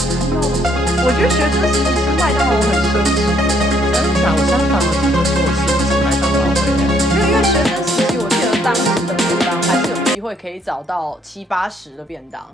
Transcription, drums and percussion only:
0.10 maracas
0.21 maracas
0.42 maracas
0.54 maracas
0.66 maracas
0.87 maracas
0.98 maracas
1.09 maracas
1.30 maracas
1.40 maracas
1.52 maracas
1.73 maracas
1.85 maracas
1.96 maracas
2.19 maracas
2.29 maracas
2.39 maracas
2.61 maracas
2.73 maracas
2.84 maracas
3.05 maracas
3.16 maracas
3.27 maracas
3.49 maracas
3.61 maracas
3.71 maracas
3.94 maracas
4.04 maracas
4.15 maracas
4.37 maracas
4.48 maracas
4.59 maracas
4.80 maracas
4.92 maracas
5.03 maracas
5.25 maracas
5.35 maracas
5.46 maracas
5.68 maracas
5.79 maracas
5.90 maracas
6.11 maracas
6.23 maracas
6.34 maracas
6.56 maracas
6.67 maracas
6.78 maracas
6.99 maracas
7.10 maracas
7.21 maracas
7.43 maracas
7.54 maracas
7.65 kick, snare, closed hi-hat, maracas
7.76 closed hi-hat
7.87 open hi-hat, maracas
7.98 snare, closed hi-hat, maracas
8.09 kick, closed hi-hat, maracas
8.20 closed hi-hat
8.30 snare, open hi-hat, maracas
8.42 open hi-hat, maracas
8.53 kick, snare, closed hi-hat, maracas
8.64 closed hi-hat
8.75 open hi-hat, maracas
8.85 closed hi-hat, maracas
8.97 kick, closed hi-hat, maracas
9.08 closed hi-hat
9.19 snare, open hi-hat, maracas
9.30 closed hi-hat, maracas
9.40 kick, snare, closed hi-hat, maracas
9.51 closed hi-hat
9.62 open hi-hat, maracas
9.73 closed hi-hat, maracas
9.84 kick, closed hi-hat, maracas
9.95 closed hi-hat
10.06 snare, open hi-hat, maracas

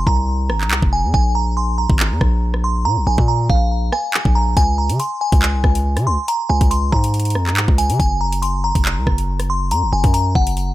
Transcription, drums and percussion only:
0.07 kick
0.50 cross-stick
0.61 clap
0.71 clap
0.82 kick
1.14 kick
1.90 kick
2.00 clap
2.21 kick, cross-stick
2.54 cross-stick
3.18 kick
3.50 kick
3.92 cross-stick
4.14 clap
4.25 kick
4.57 kick, closed hi-hat
4.90 closed hi-hat
5.00 closed hi-hat
5.32 kick, closed hi-hat
5.42 clap
5.64 kick, cross-stick
5.75 closed hi-hat
5.97 cross-stick, closed hi-hat
6.28 closed hi-hat
6.61 kick, closed hi-hat
6.71 closed hi-hat
6.92 kick
7.04 closed hi-hat
7.14 closed hi-hat
7.20 closed hi-hat
7.25 closed hi-hat
7.30 closed hi-hat
7.35 cross-stick
7.47 clap
7.57 clap
7.68 kick
7.78 closed hi-hat
7.90 closed hi-hat
8.00 kick, closed hi-hat
8.33 closed hi-hat
8.43 closed hi-hat
8.75 kick, closed hi-hat
8.85 clap
9.07 kick, cross-stick
9.18 closed hi-hat
9.40 cross-stick, closed hi-hat
9.71 closed hi-hat
10.04 kick, closed hi-hat
10.14 closed hi-hat
10.35 kick
10.47 closed hi-hat
10.57 closed hi-hat

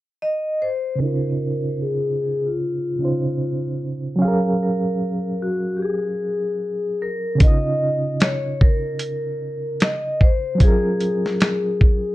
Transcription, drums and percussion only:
7.40 kick, closed hi-hat
8.20 snare, closed hi-hat
8.61 kick
8.99 closed hi-hat
9.80 snare, closed hi-hat
10.21 kick
10.60 kick, closed hi-hat
11.00 closed hi-hat
11.26 snare
11.40 snare, closed hi-hat
11.81 kick

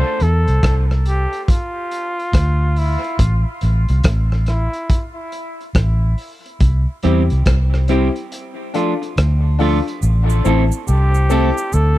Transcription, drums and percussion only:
0.20 closed hi-hat
0.48 closed hi-hat
0.63 kick, cross-stick, closed hi-hat
0.91 cross-stick
1.06 closed hi-hat
1.33 closed hi-hat
1.48 kick, closed hi-hat
1.91 closed hi-hat
2.19 closed hi-hat
2.33 kick, cross-stick, closed hi-hat
2.76 open hi-hat
3.04 closed hi-hat
3.19 kick, closed hi-hat
3.61 closed hi-hat
3.89 closed hi-hat
4.03 kick, cross-stick, closed hi-hat
4.32 cross-stick
4.46 cross-stick, closed hi-hat
4.73 closed hi-hat
4.90 kick, closed hi-hat
5.32 closed hi-hat
5.61 closed hi-hat
5.75 kick, cross-stick, closed hi-hat
6.18 open hi-hat
6.46 closed hi-hat
6.60 kick, closed hi-hat
7.03 closed hi-hat
7.30 closed hi-hat
7.46 kick, cross-stick, closed hi-hat
7.74 cross-stick
7.88 closed hi-hat
8.16 closed hi-hat
8.32 closed hi-hat
8.74 closed hi-hat
9.03 closed hi-hat
9.17 cross-stick, closed hi-hat
9.60 open hi-hat
9.88 closed hi-hat
10.02 cabasa
10.30 cabasa
10.45 cabasa
10.72 cabasa
10.88 cabasa
11.14 cabasa
11.30 cabasa
11.58 cabasa
11.73 cabasa

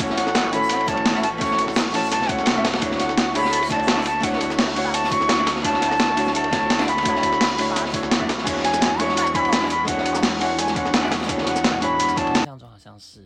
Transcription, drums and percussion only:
0.00 ride
0.10 snare
0.17 snare, closed hi-hat, ride
0.27 snare
0.35 snare, closed hi-hat, ride
0.53 closed hi-hat
0.69 closed hi-hat, ride
0.80 ride
0.88 kick, closed hi-hat, ride
0.97 ride
1.05 snare, closed hi-hat, ride
1.15 snare
1.23 closed hi-hat, ride
1.41 kick, closed hi-hat, ride
1.51 snare
1.58 closed hi-hat, ride
1.68 snare
1.76 snare, closed hi-hat, open hi-hat
1.85 snare
1.94 open hi-hat, ride
2.12 snare, closed hi-hat, ride
2.21 snare
2.29 kick, closed hi-hat, ride
2.39 snare
2.46 snare, closed hi-hat, ride
2.64 snare, closed hi-hat, ride
2.73 snare, ride
2.82 kick, closed hi-hat, ride
2.91 snare
2.99 snare, closed hi-hat, ride
3.09 snare
3.18 snare, closed hi-hat, ride
3.35 closed hi-hat, ride
3.44 snare
3.53 closed hi-hat, ride
3.62 ride
3.70 kick, closed hi-hat, ride
3.79 ride
3.87 snare, closed hi-hat, ride
3.98 snare
4.06 closed hi-hat, ride
4.23 kick, closed hi-hat, ride
4.33 snare
4.40 closed hi-hat, ride
4.50 snare
4.59 snare, closed hi-hat, open hi-hat
4.68 snare
4.76 open hi-hat, ride
4.94 snare, closed hi-hat, ride
5.04 snare
5.12 kick, closed hi-hat, ride
5.21 snare
5.29 snare, closed hi-hat, ride
5.47 snare, closed hi-hat, ride
5.56 snare
5.64 kick, closed hi-hat, ride
5.74 snare
5.81 snare, closed hi-hat, ride
5.91 snare
6.00 snare, closed hi-hat, ride
6.17 closed hi-hat, ride
6.27 snare
6.35 closed hi-hat, ride
6.44 ride
6.53 kick, snare, closed hi-hat, ride
6.70 snare, closed hi-hat, ride
6.79 snare, ride
6.88 closed hi-hat
6.97 snare, ride
7.05 kick, closed hi-hat, ride
7.15 snare
7.23 kick, closed hi-hat, ride
7.33 snare
7.41 snare, closed hi-hat, open hi-hat
7.50 snare
7.59 open hi-hat, ride
7.76 snare, closed hi-hat, ride
7.85 snare
7.94 kick, closed hi-hat, ride
8.03 snare
8.11 snare, closed hi-hat, ride
8.21 kick
8.29 snare, closed hi-hat, ride
8.38 snare
8.47 kick, closed hi-hat, crash, ride, shaker
8.57 snare
8.64 snare, closed hi-hat, ride
8.74 snare, shaker
8.82 snare, closed hi-hat, ride, shaker
8.99 closed hi-hat, ride
9.09 snare
9.17 closed hi-hat, ride, shaker
9.27 ride, shaker
9.35 kick, closed hi-hat, ride
9.45 ride
9.53 snare, closed hi-hat, ride, shaker
9.62 snare
9.70 closed hi-hat, ride
9.88 kick, closed hi-hat, ride, shaker
9.98 snare
10.06 closed hi-hat, ride
10.15 snare, shaker
10.23 snare, closed hi-hat, open hi-hat, shaker
10.33 snare
10.41 open hi-hat, ride
10.59 snare, closed hi-hat, ride, shaker
10.68 snare, shaker
10.76 kick, closed hi-hat, ride
10.86 snare
10.94 snare, closed hi-hat, ride, shaker
11.11 snare, closed hi-hat, ride
11.21 snare
11.29 kick, closed hi-hat, ride, shaker
11.38 snare
11.46 snare, closed hi-hat, ride
11.56 snare, shaker
11.64 snare, closed hi-hat, ride, shaker
11.82 closed hi-hat
12.00 closed hi-hat, ride, shaker
12.08 ride, shaker
12.17 kick, closed hi-hat, ride
12.27 ride
12.35 snare, closed hi-hat, ride, shaker

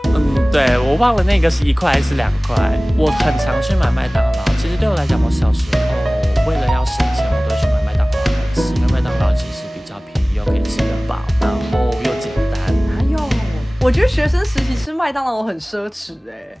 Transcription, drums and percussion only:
0.04 kick, ride
0.37 kick
0.54 ride
0.67 snare, hi-hat pedal, ride
1.18 kick, ride
1.30 ride
1.50 snare
1.62 kick
1.81 ride
1.93 snare, hi-hat pedal, ride
2.13 snare
2.44 ride
2.57 kick, ride
2.89 kick
3.07 ride
3.20 snare, hi-hat pedal, ride
3.71 kick, ride
3.83 kick, ride
4.02 snare
4.15 kick
4.34 ride
4.46 snare, hi-hat pedal, ride
4.66 snare
4.97 ride
5.09 kick, ride
5.42 kick
5.59 ride
5.73 snare, hi-hat pedal, ride
6.23 kick, ride
6.36 ride
6.55 snare
6.68 kick
6.87 ride
7.00 snare, hi-hat pedal, ride
7.19 snare
7.50 ride
7.63 kick, ride
7.95 kick
8.12 ride
8.26 snare, hi-hat pedal, ride
8.76 kick, ride
8.88 kick, ride
9.08 snare
9.20 kick, snare
9.40 ride
10.15 kick, ride
10.48 kick
10.65 ride
10.79 snare, hi-hat pedal, ride
11.29 kick, ride
11.42 ride
11.61 snare
11.73 kick
11.92 ride
12.05 snare, hi-hat pedal, ride
12.24 snare
12.55 ride
12.68 kick, ride
13.00 kick
13.18 ride
13.31 snare, hi-hat pedal, ride
13.81 kick, ride
13.94 kick, ride
14.13 snare
14.26 kick
14.45 ride
14.58 snare, hi-hat pedal, ride
14.77 snare

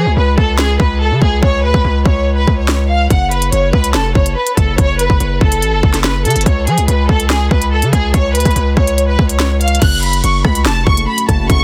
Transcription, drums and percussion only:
0.38 kick
0.59 snare
0.80 kick
1.22 kick
1.43 kick
1.74 kick
2.05 kick
2.48 kick
2.68 snare
3.10 kick, closed hi-hat
3.31 closed hi-hat
3.42 closed hi-hat
3.52 closed hi-hat
3.73 kick
3.84 closed hi-hat
3.94 snare
4.15 kick
4.26 closed hi-hat
4.47 closed hi-hat
4.57 kick, closed hi-hat
4.78 kick, closed hi-hat
4.99 closed hi-hat
5.10 kick
5.20 closed hi-hat
5.41 kick
5.52 closed hi-hat
5.62 closed hi-hat
5.83 kick
5.94 snare, closed hi-hat
6.04 snare
6.25 closed hi-hat
6.30 closed hi-hat
6.36 closed hi-hat
6.41 closed hi-hat
6.46 kick, closed hi-hat
6.67 closed hi-hat
6.78 closed hi-hat
6.88 closed hi-hat
7.09 kick
7.20 closed hi-hat
7.30 snare
7.51 kick
7.62 closed hi-hat
7.82 closed hi-hat
7.93 kick, closed hi-hat
8.14 kick, closed hi-hat
8.35 closed hi-hat
8.40 closed hi-hat
8.45 kick, closed hi-hat
8.51 closed hi-hat
8.56 closed hi-hat
8.77 kick
8.87 closed hi-hat
8.98 closed hi-hat
9.19 kick
9.29 closed hi-hat
9.40 snare
9.61 closed hi-hat
9.68 closed hi-hat
9.75 closed hi-hat
9.82 kick, closed hi-hat, crash
10.03 closed hi-hat
10.13 closed hi-hat
10.24 closed hi-hat
10.45 kick, cross-stick
10.55 closed hi-hat
10.66 snare
10.87 kick
10.97 closed hi-hat
11.18 closed hi-hat
11.29 kick, cross-stick, closed hi-hat
11.50 kick, closed hi-hat

